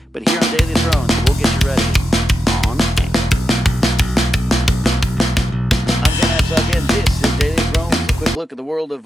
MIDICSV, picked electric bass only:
0, 0, Header, 1, 2, 480
1, 0, Start_track
1, 0, Tempo, 340909
1, 825, Time_signature, 4, 2, 24, 8
1, 11762, End_track
2, 0, Start_track
2, 0, Title_t, "Picked electric bass"
2, 0, Program_c, 0, 34
2, 837, Note_on_c, 0, 28, 77
2, 1049, Note_off_c, 0, 28, 0
2, 1057, Note_on_c, 0, 28, 82
2, 1294, Note_off_c, 0, 28, 0
2, 1305, Note_on_c, 0, 28, 76
2, 1539, Note_off_c, 0, 28, 0
2, 1548, Note_on_c, 0, 28, 80
2, 1773, Note_off_c, 0, 28, 0
2, 1782, Note_on_c, 0, 28, 87
2, 2017, Note_off_c, 0, 28, 0
2, 2029, Note_on_c, 0, 28, 81
2, 2261, Note_off_c, 0, 28, 0
2, 2267, Note_on_c, 0, 28, 78
2, 2500, Note_off_c, 0, 28, 0
2, 2514, Note_on_c, 0, 28, 80
2, 2743, Note_off_c, 0, 28, 0
2, 2755, Note_on_c, 0, 28, 79
2, 2984, Note_off_c, 0, 28, 0
2, 2994, Note_on_c, 0, 28, 79
2, 3223, Note_off_c, 0, 28, 0
2, 3232, Note_on_c, 0, 28, 78
2, 3463, Note_off_c, 0, 28, 0
2, 3471, Note_on_c, 0, 28, 81
2, 3702, Note_off_c, 0, 28, 0
2, 3713, Note_on_c, 0, 28, 92
2, 3943, Note_off_c, 0, 28, 0
2, 3952, Note_on_c, 0, 28, 79
2, 4183, Note_off_c, 0, 28, 0
2, 4189, Note_on_c, 0, 28, 84
2, 4421, Note_off_c, 0, 28, 0
2, 4428, Note_on_c, 0, 28, 76
2, 4660, Note_off_c, 0, 28, 0
2, 4671, Note_on_c, 0, 35, 78
2, 4902, Note_off_c, 0, 35, 0
2, 4912, Note_on_c, 0, 35, 79
2, 5142, Note_off_c, 0, 35, 0
2, 5149, Note_on_c, 0, 35, 80
2, 5372, Note_off_c, 0, 35, 0
2, 5380, Note_on_c, 0, 35, 78
2, 5616, Note_off_c, 0, 35, 0
2, 5626, Note_on_c, 0, 35, 87
2, 5859, Note_off_c, 0, 35, 0
2, 5878, Note_on_c, 0, 35, 77
2, 6100, Note_off_c, 0, 35, 0
2, 6109, Note_on_c, 0, 35, 84
2, 6340, Note_off_c, 0, 35, 0
2, 6355, Note_on_c, 0, 35, 77
2, 6584, Note_off_c, 0, 35, 0
2, 6590, Note_on_c, 0, 35, 75
2, 6804, Note_off_c, 0, 35, 0
2, 6812, Note_on_c, 0, 35, 85
2, 7052, Note_off_c, 0, 35, 0
2, 7076, Note_on_c, 0, 35, 78
2, 7269, Note_off_c, 0, 35, 0
2, 7278, Note_on_c, 0, 35, 86
2, 7524, Note_off_c, 0, 35, 0
2, 7561, Note_on_c, 0, 35, 82
2, 7768, Note_off_c, 0, 35, 0
2, 7776, Note_on_c, 0, 35, 78
2, 8013, Note_off_c, 0, 35, 0
2, 8036, Note_on_c, 0, 35, 80
2, 8245, Note_off_c, 0, 35, 0
2, 8253, Note_on_c, 0, 35, 74
2, 8491, Note_off_c, 0, 35, 0
2, 8515, Note_on_c, 0, 28, 87
2, 8695, Note_off_c, 0, 28, 0
2, 8751, Note_on_c, 0, 28, 88
2, 8933, Note_off_c, 0, 28, 0
2, 8998, Note_on_c, 0, 28, 81
2, 9177, Note_off_c, 0, 28, 0
2, 9234, Note_on_c, 0, 28, 78
2, 9414, Note_off_c, 0, 28, 0
2, 9473, Note_on_c, 0, 37, 86
2, 9653, Note_off_c, 0, 37, 0
2, 9709, Note_on_c, 0, 28, 78
2, 9891, Note_off_c, 0, 28, 0
2, 9947, Note_on_c, 0, 28, 83
2, 10130, Note_off_c, 0, 28, 0
2, 10183, Note_on_c, 0, 35, 77
2, 10367, Note_off_c, 0, 35, 0
2, 10431, Note_on_c, 0, 28, 80
2, 10612, Note_off_c, 0, 28, 0
2, 10639, Note_on_c, 0, 28, 86
2, 10832, Note_off_c, 0, 28, 0
2, 10907, Note_on_c, 0, 28, 80
2, 11089, Note_off_c, 0, 28, 0
2, 11119, Note_on_c, 0, 40, 81
2, 11311, Note_off_c, 0, 40, 0
2, 11389, Note_on_c, 0, 28, 91
2, 11570, Note_off_c, 0, 28, 0
2, 11597, Note_on_c, 0, 28, 80
2, 11762, Note_off_c, 0, 28, 0
2, 11762, End_track
0, 0, End_of_file